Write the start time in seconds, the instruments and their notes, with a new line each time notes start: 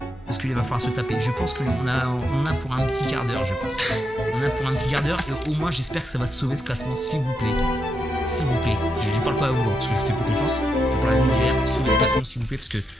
0.26 double bass section F#2, viola section C#4, cello section E4, violin section F#5 A5
0.55 double bass section D2, viola section B3, violin section F#5 A5
0.69 cello section F#4
0.82 double bass section D2, viola section B3, violin section F#5 A5
1.11 double bass section D2, viola section B3, cello section A4, violin section F#5 A5
1.25 cello section B4
1.38 double bass section D2, viola section B3, cello section G#4, violin section F#5 A5
1.66 double bass section E2, viola section B3, cello section F#4, violin section E5 G#5
1.93 double bass section E2, viola section B3, violin section E5 G#5
2.21 double bass section E2, viola section B3, cello section E4, violin section E5 G#5
2.49 double bass section E2, viola section B3, cello section G#4, violin section E5 G#5
2.77 double bass section C2, viola section C4, cello section G4, violin section E5 G5
3.05 double bass section C2, viola section C4, violin section E5 G5
3.33 double bass section C2, viola section C4, cello section C5, violin section E5 G5
3.61 double bass section C2, viola section C4, cello section B4, violin section E5 G5
3.89 double bass section A1, viola section C4, cello section A4, violin section E5 A5
4.17 double bass section A1, viola section C4, violin section E5 A5
4.45 double bass section B1, viola section B3, violin section D#5 A5
4.74 double bass section B1, viola section B3, violin section D#5 A5
5.02 double bass section C2, viola section E4, cello section E4, violin section E5 G5
5.31 double bass section C2, viola section E4, cello section G4, violin section E5 G5
5.59 double bass section C2, viola section E4, cello section F#4, violin section E5 G5
5.88 double bass section C2, viola section E4, cello section E4, violin section E5 G5
6.19 double bass section B1, cello section B3, viola section E4, violin section E5 G5
6.49 double bass section B1, viola section E4, violin section E5 G5
6.79 double bass section B1, viola section B3 A4, violin section D#5 A5 B5
7.09 double bass section B1, viola section B3, violin section D#5 A5
7.25 viola section C5, violin section C6
7.38 double bass section E2, violin section B3 G4 B5, cello section G4, viola section B4
7.81 viola section A4, violin section A5
7.95 double bass section D#2, violin section B3 F#4 G5, viola section G4, cello section B4
8.24 violin section A3
8.38 viola section F#4, violin section F#5
8.51 double bass section E2, violin section G3 E4 E5, viola section E4, cello section G4
8.80 viola section E4, violin section E5
8.94 viola section F#4, violin section F#5
9.06 double bass section D2, violin section G3 E4 E5, viola section E4
9.22 viola section F#4, violin section F#5
9.35 viola section G4, violin section G5
9.50 viola section A4, violin section A5
9.62 double bass section C2, violin section G3 E4 G5, cello section E4, viola section G4
10.05 viola section F#4, violin section F#5
10.18 double bass section B1, violin section G3 D4 E5, viola section E4, cello section G4
10.60 viola section D4, violin section D5
10.74 double bass section C2, violin section G3 E4 C5, viola section C4, cello section A4
11.02 viola section C4, violin section C5
11.30 violin section G3 E4 E5, viola section E4, cello section G4
11.85 double bass section C2, violin section A3 E4 C6, cello section A4, viola section C5
12.00 double bass section C2, violin section A3
12.13 double bass section C2, violin section A3 C4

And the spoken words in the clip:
Parce qu'il va falloir se taper. Je pense qu'on a, on a pour un petit quart d'heure, je pense. On a pour un petit quart d'heure et au moins j'espère que ça va sauver ce classement, s'il vous plaît. S'il vous plaît. Je, je parle pas à vous, hein, parce que je fais plus confiance. Je parle à l'univers. Sauvez ce classement, s'il vous plaît, parce que